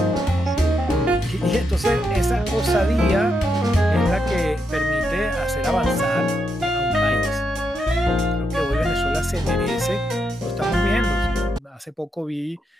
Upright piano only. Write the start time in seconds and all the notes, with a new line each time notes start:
Already playing: F3 A#3 D#4 G#4 C5
0.89 D#3 G#3 C#4 G4 A#4
1.41 F3 A#3 D#4 G#4 C5
2.99 F3 A#3 D#4 G#4 C5
3.93 F3 A#3 D#4 G#4 C5
5.83 F3 A#3 D#4 G#4 C#5
6.14 F3 A#3 D#4 G#4 C#5
7.11 G3 C4 F4 A#4 D#5
8.06 F3 A#3 D#4 G#4 C5
9.46 F3 A#3 D#4 G#4 C5
10.41 G3 C4 F4 A#4 C#5
11.35 G3 C4 F4 A#4 C#5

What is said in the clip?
Así es. Y, y, entonces esa osadía es la que permite hacer avanzar a un país. Yo creo que hoy Venezuela se merece, lo estamos viendo. O sea, hace poco vi